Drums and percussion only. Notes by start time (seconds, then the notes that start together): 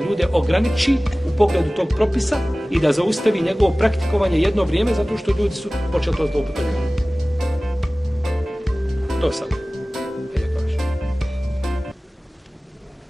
0.01 closed hi-hat
0.22 kick, closed hi-hat
0.43 closed hi-hat
0.64 closed hi-hat, tambourine
1.06 kick, cross-stick, closed hi-hat
1.28 closed hi-hat
1.48 closed hi-hat, tambourine
1.90 kick, closed hi-hat, high woodblock
2.12 closed hi-hat
2.33 closed hi-hat, tambourine
2.75 kick, cross-stick, closed hi-hat, high woodblock
2.97 closed hi-hat
3.17 closed hi-hat, tambourine
3.39 closed hi-hat
3.60 kick, closed hi-hat
3.81 closed hi-hat
4.02 closed hi-hat, tambourine
4.24 closed hi-hat
4.44 kick, cross-stick, closed hi-hat
4.67 closed hi-hat
4.87 closed hi-hat, tambourine
5.29 kick, closed hi-hat, high woodblock
5.51 closed hi-hat
5.71 closed hi-hat, tambourine
5.93 closed hi-hat
6.13 kick, cross-stick, closed hi-hat, high woodblock
6.35 closed hi-hat
6.56 cross-stick, open hi-hat, tambourine
6.98 kick, closed hi-hat
7.20 closed hi-hat
7.41 closed hi-hat, tambourine
7.83 kick, cross-stick, closed hi-hat
8.05 closed hi-hat
8.25 cross-stick, closed hi-hat, tambourine
8.67 kick, closed hi-hat, high woodblock
8.89 closed hi-hat
9.10 closed hi-hat, tambourine
9.31 closed hi-hat
9.51 kick, cross-stick, closed hi-hat, high woodblock
9.73 closed hi-hat
9.94 closed hi-hat, tambourine
10.37 kick, closed hi-hat
10.58 closed hi-hat
10.79 closed hi-hat, tambourine
11.21 kick, cross-stick, closed hi-hat
11.43 closed hi-hat
11.64 closed hi-hat, tambourine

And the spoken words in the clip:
ljude ograniči u pogledu tog propisa i da zaustavi njegovo praktikovanje jedno vrijeme zato što ljudi su počeli to zloupotrebljavati. To sam. E, ja.